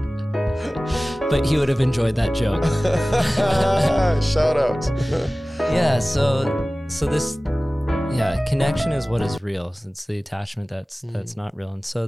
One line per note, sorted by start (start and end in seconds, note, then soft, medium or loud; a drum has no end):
0.00 0.46 G#2 medium
0.00 0.30 C#4 medium
0.00 0.30 G#4 medium
0.00 0.30 C#5 medium
0.34 0.88 D#4 medium
0.34 0.87 G#4 medium
0.34 0.88 B4 medium
0.34 0.87 D#5 medium
0.47 0.74 E2 medium
0.75 0.89 D#3 medium
0.75 0.89 G#3 medium
0.75 0.89 B3 medium
0.75 0.90 F#4 medium
0.75 muted upright bass stroke soft
0.90 1.18 D#2 medium
0.90 1.20 B3 medium
0.90 1.21 F#4 medium
0.90 1.20 G#4 medium
0.90 1.20 B4 medium
1.19 1.75 C#4 medium
1.19 1.35 E4 medium
1.19 1.75 G#4 medium
1.19 1.75 C#5 medium
1.19 muted upright bass stroke soft
1.33 1.61 C#2 medium
1.33 1.61 C#3 medium
1.33 1.61 G#3 medium
1.33 1.62 B3 medium
1.33 1.62 E4 medium
1.63 muted upright bass stroke soft
1.77 2.20 B1 medium
1.81 2.08 B3 medium
1.81 2.08 E4 medium
1.81 2.08 G#4 medium
1.81 2.08 B4 medium
2.21 2.64 A#1 loud
2.25 2.92 C#4 medium
2.25 2.64 E4 medium
2.25 2.52 G#4 medium
2.25 2.92 C#5 medium
2.52 3.07 D#3 medium
2.52 3.07 G#3 medium
2.52 3.07 B3 medium
2.52 2.95 G#4 medium
2.66 3.08 G#1 medium
2.96 3.50 D#4 medium
2.96 3.49 G#4 medium
2.96 3.50 B4 medium
2.96 3.49 D#5 medium
3.09 3.51 B1 medium
3.38 3.51 D#3 medium
3.38 3.51 G#3 medium
3.38 3.52 B3 medium
3.38 3.52 F#4 medium
3.52 3.95 F#1 loud
3.52 3.83 B3 medium
3.52 3.83 F#4 medium
3.52 3.83 G#4 medium
3.52 3.82 B4 medium
3.83 4.37 C#4 medium
3.83 4.37 C#5 medium
3.97 4.39 G#1 medium
3.97 4.23 D#3 medium
3.97 4.23 G#3 medium
3.97 4.23 B3 medium
3.97 4.24 F#4 medium
4.40 4.82 A#1 medium
4.40 4.69 B3 medium
4.40 4.69 F#4 medium
4.40 4.70 G#4 medium
4.40 4.70 B4 medium
4.69 4.82 D#3 medium
4.69 4.83 G#3 medium
4.69 4.83 B3 medium
4.69 4.83 F#4 medium
4.84 5.26 B1 medium
4.84 5.54 C#4 medium
4.84 5.54 C#5 medium
5.27 5.69 D#2 medium
5.59 6.12 D#4 medium
5.59 6.12 G#4 medium
5.59 6.12 B4 medium
5.59 6.12 D#5 loud
5.71 5.87 A#2 medium
5.71 6.38 D#3 medium
5.71 6.38 G#3 medium
5.71 6.17 B3 medium
5.71 6.18 F#4 medium
5.87 6.00 G#2 medium
6.01 6.14 F#2 medium
6.15 6.57 G#2 medium
6.15 6.43 B3 medium
6.15 6.45 B4 medium
6.19 6.45 F#4 medium
6.19 6.45 G#4 medium
6.44 6.57 D3 medium
6.44 6.57 G#3 medium
6.44 6.57 B3 medium
6.44 6.99 C#4 medium
6.44 6.57 E4 medium
6.44 6.99 C#5 medium
6.58 7.00 E2 medium
7.02 7.44 D2 medium
7.07 7.23 B3 medium
7.07 7.23 E4 medium
7.07 7.23 G#4 medium
7.07 7.23 B4 medium
7.45 7.88 C#2 loud
7.45 7.89 G#3 medium
7.45 7.89 B3 medium
7.45 7.89 D4 medium
7.45 7.87 E4 medium
7.87 8.31 D#2 medium
7.87 8.14 D#3 medium
7.87 8.15 G3 medium
7.87 8.15 C#4 medium
7.87 8.15 E4 medium
7.93 8.19 C#5 medium
8.19 8.33 E5 medium
8.32 8.75 B1 medium
8.32 8.75 D#5 medium
8.59 8.73 D#3 medium
8.59 8.74 G3 medium
8.59 8.74 C#4 medium
8.59 8.74 D#4 medium
8.75 9.18 A#1 loud
8.80 9.06 E5 loud
9.19 9.38 G#1 medium
9.19 9.38 D#3 medium
9.19 9.38 G#3 medium
9.19 9.38 B3 medium
9.19 9.38 F#4 medium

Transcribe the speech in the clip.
but he would have enjoyed that joke. shout out. yeah so so this yeah connection is what is real it's the attachment that's that's not real and so